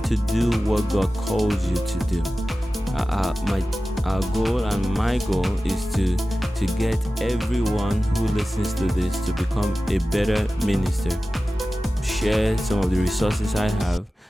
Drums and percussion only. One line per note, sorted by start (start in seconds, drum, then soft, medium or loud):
0.04 kick loud
0.04 closed hi-hat medium
0.04 shaker medium
0.16 closed hi-hat soft
0.16 shaker soft
0.28 snare soft
0.28 closed hi-hat medium
0.28 closed hi-hat loud
0.28 shaker loud
0.40 snare medium
0.40 closed hi-hat soft
0.40 mid tom medium
0.40 shaker soft
0.52 kick loud
0.52 snare loud
0.52 clap loud
0.52 closed hi-hat loud
0.52 closed hi-hat medium
0.52 shaker soft
0.66 closed hi-hat soft
0.66 shaker soft
0.77 snare soft
0.77 closed hi-hat medium
0.77 closed hi-hat loud
0.77 shaker medium
0.89 closed hi-hat soft
0.89 shaker soft
1.02 kick loud
1.02 closed hi-hat medium
1.02 mid tom medium
1.02 open hi-hat medium
1.02 shaker medium
1.15 closed hi-hat soft
1.15 shaker soft
1.27 snare soft
1.27 closed hi-hat medium
1.27 closed hi-hat loud
1.27 shaker medium
1.39 closed hi-hat medium
1.39 shaker soft
1.51 kick loud
1.51 snare loud
1.51 clap loud
1.51 closed hi-hat medium
1.51 shaker medium
1.64 closed hi-hat soft
1.64 mid tom medium
1.64 shaker soft
1.76 closed hi-hat loud
1.76 closed hi-hat medium
1.76 shaker loud
1.88 closed hi-hat soft
1.88 shaker soft
2.00 kick loud
2.00 closed hi-hat medium
2.00 shaker medium
2.13 closed hi-hat soft
2.13 shaker soft
2.25 closed hi-hat loud
2.25 closed hi-hat medium
2.25 mid tom medium
2.25 shaker loud
2.38 closed hi-hat soft
2.38 shaker soft
2.50 kick loud
2.50 snare loud
2.50 clap loud
2.50 closed hi-hat medium
2.50 shaker medium
2.61 closed hi-hat soft
2.61 shaker soft
2.74 closed hi-hat medium
2.74 closed hi-hat loud
2.74 shaker medium
2.87 closed hi-hat soft
2.87 mid tom medium
2.87 shaker soft
2.99 kick loud
2.99 closed hi-hat medium
2.99 shaker medium
3.11 closed hi-hat soft
3.11 shaker soft
3.24 closed hi-hat medium
3.24 closed hi-hat loud
3.24 shaker medium
3.36 closed hi-hat soft
3.36 shaker soft
3.48 kick loud
3.48 snare loud
3.48 clap loud
3.48 closed hi-hat medium
3.48 mid tom medium
3.48 shaker medium
3.61 closed hi-hat soft
3.61 shaker soft
3.72 closed hi-hat medium
3.72 closed hi-hat loud
3.72 shaker loud
3.85 closed hi-hat soft
3.85 shaker soft
3.97 kick loud
3.97 closed hi-hat medium
3.97 shaker medium
4.10 closed hi-hat soft
4.10 mid tom medium
4.10 shaker soft
4.22 snare soft
4.22 closed hi-hat loud
4.22 closed hi-hat medium
4.22 shaker loud
4.34 snare medium
4.34 closed hi-hat soft
4.34 shaker soft
4.46 kick loud
4.46 snare loud
4.46 clap loud
4.46 closed hi-hat medium
4.46 shaker medium
4.59 closed hi-hat soft
4.59 shaker soft
4.70 snare medium
4.70 closed hi-hat loud
4.70 closed hi-hat medium
4.70 mid tom medium
4.70 shaker loud
4.84 closed hi-hat soft
4.84 shaker soft
4.95 kick loud
4.95 closed hi-hat medium
4.95 open hi-hat medium
4.95 shaker medium
5.08 closed hi-hat soft
5.08 shaker soft
5.20 snare medium
5.20 closed hi-hat loud
5.20 closed hi-hat medium
5.20 shaker loud
5.32 closed hi-hat medium
5.32 mid tom medium
5.32 shaker soft
5.44 kick loud
5.44 snare loud
5.44 clap loud
5.44 closed hi-hat medium
5.44 shaker medium
5.57 closed hi-hat soft
5.57 shaker soft
5.69 closed hi-hat medium
5.69 closed hi-hat loud
5.69 shaker loud
5.82 closed hi-hat soft
5.82 shaker soft
5.94 kick loud
5.94 closed hi-hat medium
5.94 shaker medium
6.06 closed hi-hat soft
6.06 shaker soft
6.18 closed hi-hat medium
6.18 closed hi-hat loud
6.18 shaker medium
6.30 closed hi-hat soft
6.30 shaker soft
6.43 kick loud
6.43 snare loud
6.43 clap loud
6.43 closed hi-hat loud
6.43 closed hi-hat medium
6.43 mid tom medium
6.43 shaker medium
6.55 closed hi-hat soft
6.55 shaker soft
6.68 closed hi-hat loud
6.68 closed hi-hat medium
6.68 shaker medium
6.80 closed hi-hat soft
6.80 shaker soft
6.92 kick loud
6.92 closed hi-hat medium
6.92 shaker soft
7.04 closed hi-hat soft
7.04 mid tom medium
7.04 shaker soft
7.16 closed hi-hat medium
7.16 closed hi-hat loud
7.16 shaker loud
7.29 closed hi-hat soft
7.29 shaker soft
7.41 kick loud
7.41 snare loud
7.41 clap loud
7.41 closed hi-hat medium
7.41 shaker medium
7.54 closed hi-hat soft
7.54 shaker soft
7.66 closed hi-hat medium
7.66 closed hi-hat loud
7.66 mid tom medium
7.66 shaker medium
7.78 closed hi-hat soft
7.78 shaker soft
7.91 kick loud
7.91 closed hi-hat medium
7.91 shaker soft
8.03 closed hi-hat soft
8.03 shaker soft
8.15 snare soft
8.15 closed hi-hat medium
8.15 closed hi-hat loud
8.15 shaker medium
8.26 snare medium
8.26 closed hi-hat soft
8.26 mid tom loud
8.26 shaker soft
8.40 kick loud
8.40 snare loud
8.40 clap loud
8.40 closed hi-hat medium
8.40 shaker soft
8.52 closed hi-hat soft
8.52 shaker soft
8.64 snare soft
8.64 closed hi-hat medium
8.64 closed hi-hat loud
8.64 shaker loud
8.77 closed hi-hat soft
8.77 shaker soft
8.89 kick loud
8.89 closed hi-hat medium
8.89 mid tom loud
8.89 open hi-hat medium
8.89 shaker soft
9.02 closed hi-hat soft
9.02 shaker soft
9.14 snare soft
9.14 closed hi-hat loud
9.14 closed hi-hat medium
9.14 shaker medium
9.26 closed hi-hat medium
9.26 shaker soft
9.38 kick loud
9.38 snare loud
9.38 clap loud
9.38 closed hi-hat medium
9.38 shaker soft
9.51 closed hi-hat soft
9.51 mid tom loud
9.51 shaker soft
9.62 closed hi-hat medium
9.62 closed hi-hat loud
9.62 shaker medium
9.75 closed hi-hat soft
9.75 shaker soft
9.88 kick loud
9.88 closed hi-hat medium
9.88 shaker medium
10.00 closed hi-hat soft
10.00 shaker soft
10.12 closed hi-hat medium
10.12 closed hi-hat loud
10.12 mid tom loud
10.12 shaker medium
10.24 closed hi-hat soft
10.24 shaker soft
10.37 kick loud
10.37 snare loud
10.37 clap loud
10.37 closed hi-hat loud
10.37 closed hi-hat medium
10.37 shaker soft
10.49 closed hi-hat soft
10.49 shaker soft
10.61 closed hi-hat loud
10.61 closed hi-hat medium
10.61 shaker medium
10.74 closed hi-hat soft
10.74 mid tom loud
10.74 shaker soft
10.86 kick loud
10.86 closed hi-hat medium
10.86 shaker soft
10.98 closed hi-hat soft
10.98 shaker soft
11.10 closed hi-hat loud
11.10 shaker medium
11.23 closed hi-hat soft
11.23 shaker soft
11.35 kick loud
11.35 snare loud
11.35 clap loud
11.35 closed hi-hat medium
11.35 mid tom loud
11.35 shaker medium
11.47 closed hi-hat medium
11.47 shaker soft
11.59 closed hi-hat medium
11.59 closed hi-hat loud
11.59 shaker medium
11.72 closed hi-hat soft
11.72 shaker soft
11.84 kick loud
11.84 closed hi-hat loud
11.84 closed hi-hat medium
11.84 shaker medium
11.96 closed hi-hat soft
11.96 mid tom loud
11.96 shaker soft
12.08 snare soft
12.08 closed hi-hat loud
12.08 closed hi-hat medium
12.08 shaker medium
12.21 snare medium
12.21 closed hi-hat soft
12.21 shaker soft
12.33 kick loud
12.33 snare loud
12.33 clap loud
12.33 closed hi-hat medium
12.33 shaker soft
12.45 closed hi-hat soft
12.45 shaker soft
12.58 snare medium
12.58 closed hi-hat medium
12.58 closed hi-hat loud
12.58 mid tom medium
12.58 shaker medium
12.70 closed hi-hat soft
12.70 shaker soft
12.83 kick loud
12.83 closed hi-hat medium
12.83 open hi-hat medium
12.83 shaker medium
12.95 closed hi-hat soft
12.95 shaker soft
13.07 snare soft
13.07 closed hi-hat medium
13.07 closed hi-hat loud
13.07 shaker medium
13.20 closed hi-hat medium
13.20 mid tom medium
13.20 shaker soft
13.31 kick loud
13.31 snare loud
13.31 clap loud
13.31 closed hi-hat medium
13.31 shaker medium
13.44 closed hi-hat soft
13.44 shaker soft
13.56 closed hi-hat loud
13.56 closed hi-hat medium
13.56 shaker medium
13.69 closed hi-hat soft
13.69 shaker soft
13.80 kick loud
13.80 closed hi-hat medium
13.80 crash medium
13.80 shaker soft
13.93 closed hi-hat soft
13.93 shaker soft